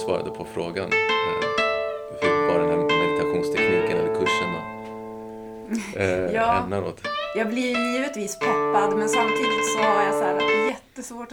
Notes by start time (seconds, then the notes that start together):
Already playing: A2 G4 A4 C5 D5 E5 G5 A5
0.91 A4
1.09 C5
1.42 D5
1.58 E5
1.98 D5
2.22 D3 D5
2.89 C5
3.57 A2 A4
4.26 C5
7.04 D5
7.24 E5
7.74 E5
8.41 D3 D5
9.13 C5
9.20 C5
9.28 C5
9.35 C5
9.43 C5
9.50 C5
9.58 C5
9.67 C5
9.78 D3
9.82 D5
10.40 C5
10.48 A4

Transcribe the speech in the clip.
svarade på frågan. Eh, hur, vad den här meditationstekniken eller kurserna eh, Ja. ämnar åt. Jag blir ju givetvis peppad men samtidigt så har jag så här jättesvårt